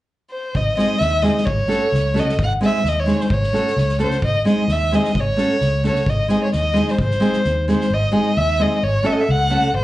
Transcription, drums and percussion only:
0.55 kick
0.79 snare
1.00 snare
1.24 snare
1.38 snare
1.47 kick
1.70 snare
1.94 snare
2.16 snare
2.29 snare
2.39 kick
2.62 snare
2.85 snare
3.08 snare
3.21 snare
3.30 kick
3.43 snare
3.55 snare
3.67 snare
3.78 snare
3.89 snare
3.99 snare
4.11 snare
4.22 kick
4.46 snare
4.69 snare
4.92 snare
5.04 snare
5.15 kick
5.38 snare
5.61 snare
5.84 snare
5.95 snare
6.06 kick
6.29 snare
6.52 snare
6.75 snare
6.88 snare
6.99 kick
7.11 snare
7.21 snare
7.33 snare
7.44 snare
7.68 snare
7.81 snare

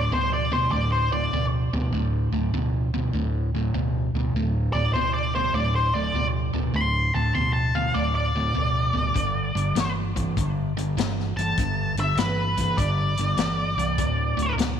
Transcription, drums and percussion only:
9.16 kick, closed hi-hat
9.57 closed hi-hat
9.76 snare, closed hi-hat
10.16 kick, closed hi-hat
10.37 kick, closed hi-hat
10.78 closed hi-hat
10.98 snare, closed hi-hat
11.20 snare
11.38 closed hi-hat
11.57 kick, closed hi-hat
11.97 closed hi-hat
12.17 snare, closed hi-hat
12.57 kick, closed hi-hat
12.78 kick, closed hi-hat
13.17 closed hi-hat
13.37 snare, closed hi-hat
13.79 closed hi-hat
13.98 kick, closed hi-hat
14.39 closed hi-hat
14.59 snare, closed hi-hat

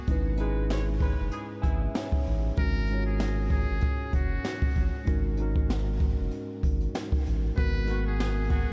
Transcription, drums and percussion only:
0.07 kick, closed hi-hat
0.37 closed hi-hat
0.70 snare, closed hi-hat
1.00 kick, closed hi-hat
1.31 closed hi-hat
1.63 kick, closed hi-hat
1.95 snare, closed hi-hat
2.12 kick
2.26 open hi-hat
2.57 kick, closed hi-hat
2.87 closed hi-hat
3.20 snare, closed hi-hat
3.50 kick, closed hi-hat
3.81 kick, closed hi-hat
4.13 kick, closed hi-hat
4.44 snare, closed hi-hat
4.62 kick
4.76 kick, closed hi-hat
5.07 kick, closed hi-hat
5.37 closed hi-hat
5.56 kick
5.70 snare, closed hi-hat
6.00 kick, closed hi-hat
6.31 closed hi-hat
6.63 kick, closed hi-hat
6.80 closed hi-hat
6.95 snare, closed hi-hat
7.12 kick
7.26 closed hi-hat
7.57 kick, closed hi-hat
7.87 closed hi-hat
8.20 snare, closed hi-hat
8.50 kick, closed hi-hat

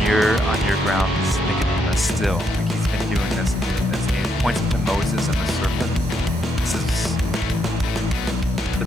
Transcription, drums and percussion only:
0.06 kick, crash
0.22 snare
0.38 kick, crash
0.54 snare
0.61 kick
0.69 kick, snare
0.86 snare
1.00 kick
1.16 high tom
1.31 kick, mid tom
1.62 kick, floor tom
1.78 floor tom
1.93 kick, open hi-hat
2.10 snare
2.24 kick, open hi-hat
2.40 snare
2.47 kick
2.54 kick, open hi-hat
2.70 snare
2.84 kick, open hi-hat
3.00 snare
3.15 kick, open hi-hat
3.31 snare
3.46 kick, open hi-hat
3.62 snare
3.70 kick
3.77 kick, open hi-hat
3.94 snare
4.08 kick, open hi-hat
4.25 snare
4.40 kick, open hi-hat
4.56 snare
4.71 kick, open hi-hat
4.87 snare
4.94 kick
5.02 kick, open hi-hat
5.18 snare
5.32 kick, open hi-hat
5.49 snare
5.64 kick, open hi-hat
5.81 snare
5.96 kick, open hi-hat
6.12 snare
6.19 kick
6.27 kick, open hi-hat
6.43 snare
6.58 kick, open hi-hat
6.74 snare
6.89 kick, open hi-hat
7.05 snare
7.19 kick, open hi-hat
7.34 snare
7.42 kick
7.50 kick, open hi-hat
7.64 snare
7.80 kick, open hi-hat
7.96 snare
8.11 kick, open hi-hat
8.27 snare
8.43 kick, open hi-hat
8.58 snare
8.66 kick
8.73 kick, open hi-hat

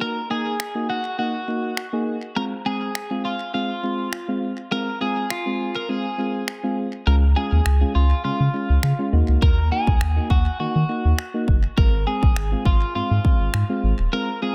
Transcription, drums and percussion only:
0.60 finger snap
1.77 finger snap
2.95 finger snap
4.13 finger snap
5.30 finger snap
6.48 finger snap
7.66 finger snap
8.83 finger snap
9.42 kick
9.87 kick
10.01 finger snap
10.30 kick
11.19 finger snap
11.48 kick
11.78 kick
12.23 kick
12.36 finger snap
12.65 kick
13.25 kick
13.54 finger snap

